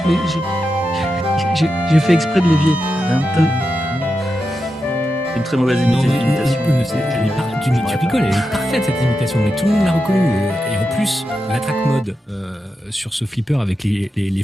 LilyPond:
<<
  \new Staff \with { instrumentName = "Recorder" } { \time 3/4 \key c \major \tempo 4 = 75 c'''8 b''16 g''16 a''16 f''16 g''8 f''8 f''8 | b''8 a''16 fis''16 g''8 f''8 e''16 c''16 d''16 e''16 | d''8. r16 c''4. e''8 | \key a \minor a''16 f''16 g''8 f''8 e''16 c''16 d''8 c''16 d''16 |
e''8 d''8 e''4 f''16 g''16 a''8 | }
  \new Staff \with { instrumentName = "Violin" } { \time 3/4 \key c \major c''2 d''4 | dis''4 e''4 b'4 | c''4 g''8 f''8 e''8 d''8 | \key a \minor r4 a'2 |
gis'4 b'8 gis'8 c''4 | }
  \new Staff \with { instrumentName = "Harpsichord" } { \time 3/4 \key c \major r8 <c' e' g'>4 <c' e' g'>8 r8 <a d' a'>8 | r8 <a dis' c''>8 r8 <c' e' g'>8 r8 <b f' g'>8 | r8 <c' e' g'>4 <c' e' g'>4 <c' e' g'>8 | \key a \minor <c' e' a'>2. |
<d' e' gis'>2 <c' e' a'>4 | }
  \new Staff \with { instrumentName = "Harpsichord" } { \clef bass \time 3/4 \key c \major e,8 g,8 f,8 g,8 f,8 a,8 | fis,8 fis8 g,8 e,8 g,8 d,8 | c8 e8 f8 g8 e8 d8 | \key a \minor a,8 f,8 d,8 c,8 e,8 d,8 |
e,8 b,8 e8 c8 a,8 a8 | }
  \new Staff \with { instrumentName = "Cello" } { \clef bass \time 3/4 \key c \major e,8 g,8 f,8 g,8 f,8 a,8 | fis,8 fis8 g,8 e,8 g,8 d,8 | c8 e8 f8 g8 e8 d8 | \key a \minor a,8 f,8 d,8 c,8 e,8 d,8 |
e,8 b,8 e8 c8 a,8 a8 | }
>>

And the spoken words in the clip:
Mais j'ai- j'ai j'ai fait exprès de l'évier. Une très mauvaise Non, imita- imitation euh, du elle par- tu, tu rigoles, elle est parfaite cette imitation, mais tout le monde l'a reconnue. euh, Et en plus, la track mode euh, sur ce flipper avec les, les, les